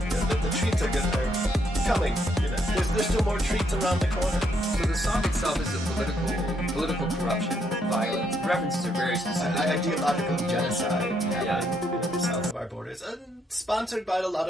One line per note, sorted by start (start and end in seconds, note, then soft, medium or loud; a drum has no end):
0.00 5.65 F3 medium
0.00 0.03 F3 medium
0.00 0.07 F3 medium
0.00 5.68 F5 medium
0.00 closed hi-hat medium
0.10 0.18 F1 loud
0.10 0.18 C3 medium
0.10 0.19 C4 medium
0.10 0.13 C4 loud
0.10 open hi-hat loud
0.10 ride medium
0.10 shaker loud
0.21 0.28 F1 medium
0.21 0.28 C3 medium
0.21 0.24 G#3 medium
0.21 0.37 E4 medium
0.21 closed hi-hat medium
0.21 shaker medium
0.31 0.34 F3 loud
0.31 0.38 F3 loud
0.31 kick loud
0.31 clap loud
0.31 closed hi-hat medium
0.31 ride medium
0.31 shaker soft
0.42 0.49 F1 medium
0.42 0.48 C3 medium
0.42 0.54 E3 medium
0.42 closed hi-hat medium
0.52 0.59 C3 medium
0.52 0.56 G4 loud
0.52 open hi-hat loud
0.52 ride medium
0.52 shaker medium
0.62 0.69 F2 medium
0.62 0.69 C3 medium
0.62 0.68 F3 medium
0.62 closed hi-hat medium
0.62 shaker medium
0.73 0.77 F3 loud
0.73 0.79 G#3 medium
0.73 kick loud
0.73 closed hi-hat medium
0.73 ride medium
0.73 shaker soft
0.83 0.90 C3 medium
0.83 0.87 G#3 medium
0.83 1.24 A#3 medium
0.83 clap soft
0.83 closed hi-hat medium
0.93 1.00 F1 loud
0.93 1.00 G3 medium
0.93 0.96 C4 loud
0.93 open hi-hat loud
0.93 ride medium
0.93 shaker medium
1.03 1.10 F1 medium
1.03 1.10 C3 medium
1.03 1.09 F3 medium
1.03 closed hi-hat medium
1.03 shaker soft
1.14 1.16 F3 loud
1.14 1.20 A#3 loud
1.14 kick loud
1.14 clap loud
1.14 closed hi-hat medium
1.14 ride medium
1.14 shaker soft
1.24 1.31 F1 medium
1.24 1.31 C3 medium
1.24 1.46 G#3 medium
1.24 closed hi-hat medium
1.34 1.41 C3 medium
1.34 open hi-hat loud
1.34 ride medium
1.34 shaker medium
1.43 1.52 F1 medium
1.43 1.47 F3 loud
1.43 2.29 C4 loud
1.43 closed hi-hat medium
1.43 shaker medium
1.54 1.57 G4 loud
1.54 kick loud
1.54 closed hi-hat medium
1.54 ride medium
1.54 shaker soft
1.65 1.67 F3 medium
1.65 closed hi-hat medium
1.75 1.82 F1 loud
1.75 1.78 C4 loud
1.75 open hi-hat loud
1.75 ride medium
1.75 shaker medium
1.85 1.93 F1 medium
1.85 1.90 G3 loud
1.85 closed hi-hat medium
1.85 shaker medium
1.96 1.98 E3 medium
1.96 kick loud
1.96 clap loud
1.96 closed hi-hat medium
1.96 ride medium
1.96 shaker soft
2.06 2.13 F1 medium
2.06 closed hi-hat medium
2.16 2.22 F3 loud
2.16 open hi-hat loud
2.16 ride medium
2.16 shaker medium
2.26 2.34 F2 medium
2.26 2.29 F3 loud
2.26 shaker soft
2.37 2.41 F3 medium
2.37 2.44 A#3 loud
2.37 kick loud
2.37 closed hi-hat medium
2.37 ride medium
2.37 shaker soft
2.47 2.54 C3 medium
2.47 closed hi-hat medium
2.58 2.65 F1 loud
2.58 2.64 C3 medium
2.58 2.60 F3 loud
2.58 open hi-hat loud
2.58 ride medium
2.58 shaker medium
2.68 2.75 F1 medium
2.68 2.74 G#3 medium
2.68 2.74 G#3 loud
2.68 closed hi-hat medium
2.68 shaker medium
2.78 2.85 C3 medium
2.78 2.80 F3 loud
2.78 kick loud
2.78 clap loud
2.78 closed hi-hat loud
2.78 ride medium
2.78 shaker soft
2.88 2.95 F1 medium
2.88 2.95 C3 medium
2.88 3.00 E3 medium
2.88 closed hi-hat medium
2.99 3.05 G#3 medium
2.99 3.03 G4 loud
2.99 open hi-hat loud
2.99 ride medium
2.99 shaker medium
3.09 3.16 F1 medium
3.09 3.15 C3 medium
3.09 3.13 F3 medium
3.09 closed hi-hat medium
3.09 shaker soft
3.19 3.26 C3 medium
3.19 3.23 F3 loud
3.19 kick loud
3.19 closed hi-hat loud
3.19 ride medium
3.19 shaker soft
3.29 3.36 F3 medium
3.29 3.32 F3 medium
3.29 closed hi-hat medium
3.39 3.47 F1 loud
3.39 3.46 C3 medium
3.39 3.42 C4 loud
3.39 open hi-hat loud
3.39 ride medium
3.39 shaker medium
3.50 3.57 F1 medium
3.50 3.57 C3 medium
3.50 3.52 G#3 medium
3.50 closed hi-hat medium
3.50 shaker soft
3.60 3.67 F3 loud
3.60 3.63 F3 loud
3.60 kick loud
3.60 clap loud
3.60 closed hi-hat loud
3.60 ride medium
3.60 shaker soft
3.70 3.78 F1 medium
3.70 3.77 C3 medium
3.70 3.82 E3 medium
3.70 closed hi-hat medium
3.81 3.87 C3 medium
3.81 3.85 G4 loud
3.81 open hi-hat loud
3.81 ride medium
3.81 shaker medium
3.91 3.98 F2 medium
3.91 3.98 C3 medium
3.91 3.97 F3 medium
3.91 closed hi-hat medium
3.91 shaker soft
4.01 4.05 F3 loud
4.01 4.08 G#3 medium
4.01 kick loud
4.01 closed hi-hat loud
4.01 ride medium
4.01 shaker soft
4.12 4.18 C3 medium
4.12 4.16 G#3 medium
4.12 clap soft
4.12 closed hi-hat medium
4.22 4.29 F1 loud
4.22 4.29 G3 medium
4.22 4.24 C4 loud
4.22 open hi-hat loud
4.22 ride medium
4.22 shaker medium
4.32 4.39 F1 medium
4.32 4.39 C3 medium
4.32 4.38 F3 medium
4.32 closed hi-hat medium
4.32 shaker soft
4.42 4.49 F3 loud
4.42 4.45 F3 loud
4.42 kick loud
4.42 clap loud
4.42 closed hi-hat loud
4.42 shaker soft
4.53 4.60 F1 medium
4.53 4.59 C3 medium
4.53 4.75 G#3 medium
4.53 open hi-hat medium
4.63 4.70 C3 medium
4.63 open hi-hat loud
4.63 ride medium
4.63 shaker medium
4.73 4.80 F1 medium
4.73 5.58 E3 loud
4.73 4.76 F3 loud
4.73 closed hi-hat medium
4.73 shaker soft
4.84 4.86 G4 loud
4.84 kick loud
4.84 closed hi-hat loud
4.84 ride medium
4.84 shaker soft
4.94 4.96 F3 medium
4.94 closed hi-hat medium
5.04 5.11 F1 loud
5.04 5.08 F3 medium
5.04 open hi-hat loud
5.04 ride medium
5.04 shaker medium
5.14 5.21 F1 medium
5.14 5.20 G#3 loud
5.14 closed hi-hat medium
5.14 shaker medium
5.24 5.27 G#3 loud
5.24 kick loud
5.24 snare medium
5.24 clap loud
5.24 closed hi-hat loud
5.24 ride medium
5.24 shaker soft
5.35 5.42 F1 medium
5.35 5.37 G3 medium
5.35 snare medium
5.35 closed hi-hat medium
5.45 5.48 F4 medium
5.45 open hi-hat loud
5.45 ride medium
5.45 shaker medium
5.55 5.62 F1 medium
5.55 5.59 E3 medium
5.55 snare medium
5.55 closed hi-hat medium
5.55 shaker soft
5.66 5.70 F3 medium
5.66 12.22 F3 medium
5.66 5.72 A#3 loud
5.66 12.22 C4 medium
5.66 12.51 F4 medium
5.66 crash medium
5.66 sub drop medium
5.66 shaker soft
5.74 5.83 C3 medium
5.74 12.51 C5 medium
5.82 12.51 F5 medium
5.86 5.93 C3 medium
5.86 5.89 F3 loud
5.86 shaker medium
5.97 6.03 G#3 medium
5.97 shaker medium
6.07 6.13 C3 medium
6.07 6.09 F3 loud
6.07 shaker soft
6.17 6.24 C3 medium
6.17 6.29 E3 medium
6.27 6.34 G#3 medium
6.27 6.31 G4 medium
6.27 shaker medium
6.38 6.44 C3 medium
6.38 6.42 F3 medium
6.38 shaker soft
6.48 6.55 C3 medium
6.48 6.52 F3 loud
6.48 shaker soft
6.58 6.61 F3 medium
6.58 6.65 F3 medium
6.68 6.75 C3 medium
6.68 6.71 C4 loud
6.68 shaker medium
6.79 6.85 C3 medium
6.79 6.81 G#3 medium
6.79 shaker medium
6.88 6.91 F3 loud
6.88 6.96 F3 medium
6.88 shaker soft
6.99 7.06 C3 medium
6.99 7.11 E3 medium
7.10 7.16 C3 medium
7.10 7.14 G4 loud
7.10 shaker medium
7.19 7.27 C3 medium
7.19 7.26 F3 medium
7.19 shaker soft
7.30 7.34 F3 loud
7.30 7.37 G#3 medium
7.30 shaker soft
7.40 7.47 C3 medium
7.40 7.44 G#3 medium
7.51 7.57 G3 medium
7.51 7.53 C4 loud
7.51 shaker medium
7.61 7.68 C3 medium
7.61 7.67 F3 medium
7.61 shaker medium
7.71 7.74 F3 loud
7.71 7.78 A#3 medium
7.71 shaker soft
7.81 7.88 C3 medium
7.81 8.04 G#3 medium
7.92 7.98 C3 medium
7.92 shaker medium
8.01 8.04 F3 loud
8.01 8.86 C4 medium
8.01 shaker soft
8.12 8.15 G4 loud
8.12 shaker soft
8.23 8.25 F3 medium
8.33 8.35 C4 loud
8.33 shaker loud
8.43 8.47 G3 loud
8.43 shaker medium
8.53 8.56 E3 medium
8.53 shaker soft
8.74 8.80 F3 loud
8.74 shaker medium
8.84 8.87 F3 loud
8.84 shaker medium
8.94 8.99 F3 medium
8.94 9.01 C4 loud
8.94 shaker soft
9.05 9.11 F3 medium
9.15 9.22 F3 medium
9.15 9.17 F3 loud
9.15 shaker medium
9.25 9.31 G#3 medium
9.25 9.32 A#3 medium
9.25 shaker medium
9.36 9.42 F3 medium
9.36 9.38 F3 loud
9.36 shaker soft
9.46 9.58 E3 medium
9.46 9.53 F3 medium
9.56 9.63 A#3 medium
9.56 9.60 G4 medium
9.56 shaker loud
9.66 9.73 F3 medium
9.66 9.70 F3 medium
9.66 shaker soft
9.77 9.83 F3 medium
9.77 9.81 F3 loud
9.77 shaker soft
9.87 9.89 F3 medium
9.87 9.94 G3 medium
9.97 10.04 F3 medium
9.97 10.00 C4 loud
9.97 shaker medium
10.08 10.14 F3 medium
10.08 10.10 G#3 medium
10.08 shaker medium
10.18 10.20 F3 loud
10.18 10.24 G3 medium
10.18 shaker soft
10.28 10.40 E3 medium
10.28 10.35 F3 medium
10.38 10.45 F3 medium
10.38 10.42 G4 loud
10.38 shaker medium
10.49 10.55 F3 medium
10.49 shaker medium
10.59 10.63 F3 loud
10.59 10.66 A#3 medium
10.59 shaker soft
10.69 10.76 F3 medium
10.69 10.73 G#3 medium
10.79 10.86 G#3 medium
10.79 10.82 C4 loud
10.79 shaker medium
10.90 10.96 F3 medium
10.90 shaker medium
11.00 11.02 F3 loud
11.00 11.07 A#3 loud
11.00 shaker soft
11.10 11.17 F3 medium
11.10 11.32 G#3 medium
11.21 11.27 F3 medium
11.21 shaker medium
11.31 11.33 F3 loud
11.31 12.15 C4 medium
11.31 shaker medium
11.41 11.44 G4 loud
11.41 shaker soft
11.51 11.54 F3 medium
11.61 11.64 F4 medium
11.61 shaker loud
11.72 11.74 F3 medium
11.72 shaker medium
11.82 11.86 F4 medium
11.82 shaker soft
11.92 11.96 F4 medium
12.03 12.07 F3 medium
12.03 shaker medium
12.13 12.17 F4 loud
12.13 shaker medium
12.23 12.51 F3 medium
12.23 12.27 F3 medium
12.23 12.30 A#3 loud
12.23 12.51 C4 medium
12.23 closed hi-hat medium
12.23 shaker soft
12.34 12.40 C3 medium
12.34 closed hi-hat medium
12.44 12.51 C3 medium
12.44 12.46 F3 loud
12.44 open hi-hat loud
12.44 shaker medium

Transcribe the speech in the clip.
You know, the, the treats are, go- are coming. You know, there's there's still more treats around the corner. So the song itself is a political political corruption, violence. References are very specific. I- ideological genocide happening, you know, south of our borders, and sponsored by a lot